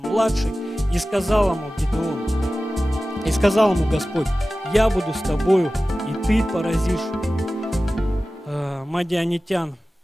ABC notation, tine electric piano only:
X:1
M:4/4
L:1/16
Q:"Swing 16ths" 1/4=121
K:Gdor
V:1 name="Tine electric piano"
[B,DFA]6 z4 [B,DFA]2 z3 [B,DEA]- | [B,DEA]3 [B,DEA]6- [B,DEA] [B,DEG]6 | z8 z2 [A,CDG]2 z3 [A,CEA]- | [A,CEA]3 [A,CEA]6- [A,CEA] [A,CEG]6 |
[B,DFA]2 z12 z2 |]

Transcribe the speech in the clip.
младший. И сказал ему Гидеон, и сказал ему Господь, я буду с тобою, и ты поразишь э, мадианитян,